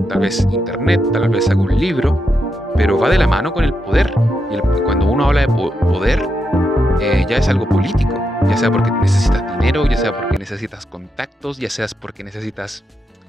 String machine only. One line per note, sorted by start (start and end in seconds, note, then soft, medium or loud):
0.00 1.78 A#3 medium
0.00 3.89 F4 medium
0.00 1.79 A5 medium
1.80 3.91 D5 medium
1.80 3.91 G5 medium
3.93 5.57 D4 medium
3.93 5.56 C5 medium
3.93 5.57 A5 medium
5.58 7.45 D#4 medium
5.58 7.45 A4 medium
5.58 7.45 G5 medium
7.47 9.34 A#3 medium
7.47 9.34 F4 medium
7.47 9.34 A5 medium
9.36 10.37 F4 medium
9.36 10.37 D5 medium
9.36 10.37 G5 medium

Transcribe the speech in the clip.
Tal vez internet, tal vez algún libro, pero va de la mano con el poder. Y cuando uno habla de poder, eh, ya es algo político. Ya sea porque necesitas dinero, ya sea porque necesitas contactos, ya sea porque necesitas